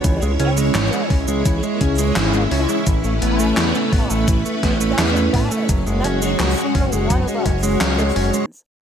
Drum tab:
HH |x-x-x-o-x-x-x-o-|x-x-x-o-x-x-x-o-|x-x-x-o-x-x-x-o-|
SH |xx-xxx-xxx-xxx-x|xx-xxx-xxx-xxx-x|xx-xxx-xxx-xxx-x|
CP |----x-------x---|----x-------x---|----x-------x---|
SD |----o-------o---|----o-----o-o---|----o-------o---|
BD |o-----o-o-o-----|o-----o-o-o---o-|o-----o-o-o-----|